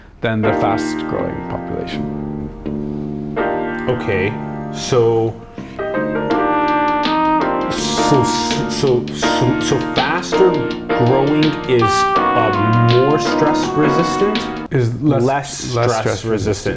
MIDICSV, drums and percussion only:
0, 0, Header, 1, 2, 480
1, 0, Start_track
1, 0, Key_signature, -3, "major"
1, 0, Tempo, 731707
1, 297, Time_signature, 4, 2, 24, 8
1, 9619, End_track
2, 0, Start_track
2, 0, Title_t, "Drums"
2, 4138, Note_on_c, 9, 36, 101
2, 4138, Note_on_c, 9, 42, 73
2, 4204, Note_off_c, 9, 36, 0
2, 4204, Note_off_c, 9, 42, 0
2, 4383, Note_on_c, 9, 42, 60
2, 4448, Note_off_c, 9, 42, 0
2, 4514, Note_on_c, 9, 42, 48
2, 4517, Note_on_c, 9, 36, 84
2, 4579, Note_off_c, 9, 42, 0
2, 4583, Note_off_c, 9, 36, 0
2, 4614, Note_on_c, 9, 42, 74
2, 4626, Note_on_c, 9, 38, 98
2, 4680, Note_off_c, 9, 42, 0
2, 4692, Note_off_c, 9, 38, 0
2, 4758, Note_on_c, 9, 42, 31
2, 4823, Note_off_c, 9, 42, 0
2, 4856, Note_on_c, 9, 36, 91
2, 4863, Note_on_c, 9, 42, 71
2, 4922, Note_off_c, 9, 36, 0
2, 4929, Note_off_c, 9, 42, 0
2, 4994, Note_on_c, 9, 42, 45
2, 5060, Note_off_c, 9, 42, 0
2, 5096, Note_on_c, 9, 36, 77
2, 5104, Note_on_c, 9, 42, 81
2, 5162, Note_off_c, 9, 36, 0
2, 5169, Note_off_c, 9, 42, 0
2, 5341, Note_on_c, 9, 42, 56
2, 5406, Note_off_c, 9, 42, 0
2, 5473, Note_on_c, 9, 36, 75
2, 5476, Note_on_c, 9, 42, 57
2, 5539, Note_off_c, 9, 36, 0
2, 5542, Note_off_c, 9, 42, 0
2, 5580, Note_on_c, 9, 38, 101
2, 5582, Note_on_c, 9, 42, 69
2, 5646, Note_off_c, 9, 38, 0
2, 5648, Note_off_c, 9, 42, 0
2, 5717, Note_on_c, 9, 42, 34
2, 5782, Note_off_c, 9, 42, 0
2, 5819, Note_on_c, 9, 42, 65
2, 5884, Note_off_c, 9, 42, 0
2, 5953, Note_on_c, 9, 42, 50
2, 6019, Note_off_c, 9, 42, 0
2, 6058, Note_on_c, 9, 36, 99
2, 6059, Note_on_c, 9, 42, 78
2, 6124, Note_off_c, 9, 36, 0
2, 6125, Note_off_c, 9, 42, 0
2, 6303, Note_on_c, 9, 42, 63
2, 6368, Note_off_c, 9, 42, 0
2, 6434, Note_on_c, 9, 42, 45
2, 6499, Note_off_c, 9, 42, 0
2, 6534, Note_on_c, 9, 42, 75
2, 6546, Note_on_c, 9, 38, 98
2, 6600, Note_off_c, 9, 42, 0
2, 6611, Note_off_c, 9, 38, 0
2, 6679, Note_on_c, 9, 42, 33
2, 6745, Note_off_c, 9, 42, 0
2, 6785, Note_on_c, 9, 42, 72
2, 6851, Note_off_c, 9, 42, 0
2, 6916, Note_on_c, 9, 42, 49
2, 6917, Note_on_c, 9, 36, 92
2, 6982, Note_off_c, 9, 36, 0
2, 6982, Note_off_c, 9, 42, 0
2, 7024, Note_on_c, 9, 42, 74
2, 7090, Note_off_c, 9, 42, 0
2, 7151, Note_on_c, 9, 36, 86
2, 7217, Note_off_c, 9, 36, 0
2, 7258, Note_on_c, 9, 42, 59
2, 7324, Note_off_c, 9, 42, 0
2, 7394, Note_on_c, 9, 42, 57
2, 7460, Note_off_c, 9, 42, 0
2, 7496, Note_on_c, 9, 38, 112
2, 7498, Note_on_c, 9, 42, 73
2, 7562, Note_off_c, 9, 38, 0
2, 7564, Note_off_c, 9, 42, 0
2, 7634, Note_on_c, 9, 42, 33
2, 7700, Note_off_c, 9, 42, 0
2, 7736, Note_on_c, 9, 42, 66
2, 7802, Note_off_c, 9, 42, 0
2, 7871, Note_on_c, 9, 42, 48
2, 7937, Note_off_c, 9, 42, 0
2, 7975, Note_on_c, 9, 82, 59
2, 7976, Note_on_c, 9, 42, 72
2, 7977, Note_on_c, 9, 36, 99
2, 8040, Note_off_c, 9, 82, 0
2, 8041, Note_off_c, 9, 42, 0
2, 8042, Note_off_c, 9, 36, 0
2, 8114, Note_on_c, 9, 63, 46
2, 8114, Note_on_c, 9, 82, 42
2, 8180, Note_off_c, 9, 63, 0
2, 8180, Note_off_c, 9, 82, 0
2, 8216, Note_on_c, 9, 82, 47
2, 8222, Note_on_c, 9, 42, 60
2, 8281, Note_off_c, 9, 82, 0
2, 8287, Note_off_c, 9, 42, 0
2, 8352, Note_on_c, 9, 42, 49
2, 8356, Note_on_c, 9, 36, 81
2, 8356, Note_on_c, 9, 82, 41
2, 8418, Note_off_c, 9, 42, 0
2, 8421, Note_off_c, 9, 36, 0
2, 8422, Note_off_c, 9, 82, 0
2, 8453, Note_on_c, 9, 42, 72
2, 8456, Note_on_c, 9, 82, 59
2, 8465, Note_on_c, 9, 38, 93
2, 8519, Note_off_c, 9, 42, 0
2, 8522, Note_off_c, 9, 82, 0
2, 8531, Note_off_c, 9, 38, 0
2, 8593, Note_on_c, 9, 63, 63
2, 8593, Note_on_c, 9, 82, 42
2, 8597, Note_on_c, 9, 42, 30
2, 8658, Note_off_c, 9, 63, 0
2, 8658, Note_off_c, 9, 82, 0
2, 8663, Note_off_c, 9, 42, 0
2, 8693, Note_on_c, 9, 64, 65
2, 8693, Note_on_c, 9, 82, 45
2, 8695, Note_on_c, 9, 36, 91
2, 8703, Note_on_c, 9, 42, 73
2, 8759, Note_off_c, 9, 64, 0
2, 8759, Note_off_c, 9, 82, 0
2, 8761, Note_off_c, 9, 36, 0
2, 8769, Note_off_c, 9, 42, 0
2, 8833, Note_on_c, 9, 82, 48
2, 8834, Note_on_c, 9, 42, 43
2, 8899, Note_off_c, 9, 42, 0
2, 8899, Note_off_c, 9, 82, 0
2, 8934, Note_on_c, 9, 36, 83
2, 8937, Note_on_c, 9, 63, 44
2, 8937, Note_on_c, 9, 82, 60
2, 8940, Note_on_c, 9, 42, 78
2, 9000, Note_off_c, 9, 36, 0
2, 9002, Note_off_c, 9, 63, 0
2, 9002, Note_off_c, 9, 82, 0
2, 9006, Note_off_c, 9, 42, 0
2, 9072, Note_on_c, 9, 63, 55
2, 9072, Note_on_c, 9, 82, 41
2, 9138, Note_off_c, 9, 63, 0
2, 9138, Note_off_c, 9, 82, 0
2, 9176, Note_on_c, 9, 82, 41
2, 9178, Note_on_c, 9, 42, 62
2, 9242, Note_off_c, 9, 82, 0
2, 9243, Note_off_c, 9, 42, 0
2, 9312, Note_on_c, 9, 36, 77
2, 9313, Note_on_c, 9, 42, 59
2, 9315, Note_on_c, 9, 63, 56
2, 9315, Note_on_c, 9, 82, 41
2, 9377, Note_off_c, 9, 36, 0
2, 9379, Note_off_c, 9, 42, 0
2, 9381, Note_off_c, 9, 63, 0
2, 9381, Note_off_c, 9, 82, 0
2, 9416, Note_on_c, 9, 38, 106
2, 9417, Note_on_c, 9, 82, 53
2, 9418, Note_on_c, 9, 42, 70
2, 9481, Note_off_c, 9, 38, 0
2, 9483, Note_off_c, 9, 82, 0
2, 9484, Note_off_c, 9, 42, 0
2, 9555, Note_on_c, 9, 42, 32
2, 9555, Note_on_c, 9, 82, 40
2, 9619, Note_off_c, 9, 42, 0
2, 9619, Note_off_c, 9, 82, 0
2, 9619, End_track
0, 0, End_of_file